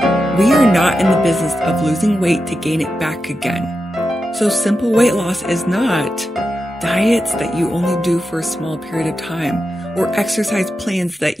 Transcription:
<<
  \new Staff \with { instrumentName = "Grand piano" } { \time 3/4 \key f \major \tempo 4 = 116 << { f''8. des''16 ees''16 f''16 g''16 f''16 e''4 | f''2 a'4 | f''4 e''16 g''16 f''16 e''16 d''4 | c''4.~ c''16 bes'16 a'4 |
f''4 e''4 f''4 | c''2 a'4 | f''8. d''16 e''4 d''4 | } \\ { des''8. r4 r16 c''4 | c''2~ c''8 r8 | r2. | r2. |
r2. | r2. | r2. | } >> }
  \new Staff \with { instrumentName = "Grand piano" } { \time 3/4 \key f \major <des, f bes des'>4 <des, f ces' des'>4 <c, g c' g'>4 | f,4 <a c' f'>4 <a c' f'>4 | f,4 <a c' f'>4 <a c' f'>4 | ees,4 <a c' f'>4 <a c' f'>4 |
des,4 <bes des' f'>4 <des, aes ces' aes'>4 | c,4 <a c' f'>4 <c, g c' e'>4 | f,4 <a c' f'>4 <a c' f'>4 | }
>>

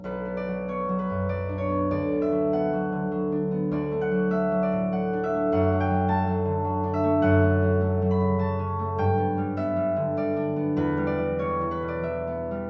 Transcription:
<<
  \new Staff \with { instrumentName = "Harp" } { \time 3/4 \key b \minor \tempo 4 = 100 <b' b''>8 d''8 cis''8 b'8 d''8 cis''8 | d''8 e''8 fis''2 | d''8 fis''8 e''8 d''8 fis''8 e''8 | fis''8 g''8 a''4. e''8 |
\key e \dorian fis''4. b''8 a''4 | g''4 e''4 d''4 | b'8 d''8 cis''8 b'16 d''16 e''4 | }
  \new Staff \with { instrumentName = "Harp" } { \clef bass \time 3/4 \key b \minor << { <fis b d'>2.~ | <fis b d'>2. | r2. | r2. |
\key e \dorian r2. | r2. | r2. | } \\ { \tuplet 3/2 { b,,8 b8 fis8 b8 fis8 fis,8 fis8 d'8 b8 } | \tuplet 3/2 { d,8 b8 fis8 b8 fis8 d8 fis8 d'8 b8 } | \tuplet 3/2 { d,8 a8 fis8 a8 fis8 a,8 fis8 d'8 a8 } | \tuplet 3/2 { fis,8 a8 fis8 a8 fis8 d8 fis8 d'8 a8 } |
\tuplet 3/2 { fis,8 a8 fis8 a8 fis8 cis8 fis8 cis'8 a8 } | \tuplet 3/2 { g,8 b8 g8 b8 g8 d8 g8 d'8 b8 } | \tuplet 3/2 { e,8 g8 e8 g8 e8 b,8 e8 b8 g8 } | } >> }
>>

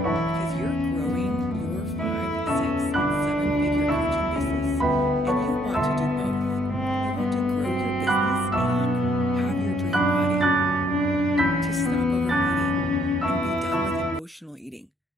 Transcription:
<<
  \new Staff \with { instrumentName = "Grand piano" } { \time 3/4 \key a \mixolydian \tempo 4 = 64 <cis'' fis'' a'' cis'''>2~ <cis'' fis'' a'' cis'''>8 <e'' a'' cis''' e'''>8 | <fis'' b'' d''' fis'''>4 <e'' a'' cis''' e'''>4 <b' e'' g'' b''>8 <cis'' fis'' a'' cis'''>8 | <e'' a'' c''' e'''>2~ <e'' a'' c''' e'''>8 <fis'' b'' d''' fis'''>8 | <e'' a'' cis''' e'''>4. <fis'' b'' d''' fis'''>8 <a'' d''' fis''' a'''>4 |
<b'' e''' g''' b'''>4 <a'' d''' fis''' a'''>4 <e'' a'' cis''' e'''>8 <e'' a'' cis''' e'''>8 | }
  \new Staff \with { instrumentName = "Grand piano" } { \clef bass \time 3/4 \key a \mixolydian a,,8 e,8 fis,8 e,8 a8 e,8 | g,,8 d,8 e,8 d,8 g,,8 <b a'>8 | g,,8 g,8 a,8 g,8 fis8 g,8 | b,,8 fis,8 g,8 fis,8 fis8 fis,8 |
a,,8 e,8 fis,8 e,8 b8 e,8 | }
  \new Staff \with { instrumentName = "Cello" } { \time 3/4 \key a \mixolydian e'8 cis'8 b8 a8 e'8 cis'8 | d'4 e'8 cis'8 b4~ | b4 c'8 b8 c'4 | b4 cis'8 d'8 cis'8 d'8 |
cis'8 b8 cis'4 e'4 | }
>>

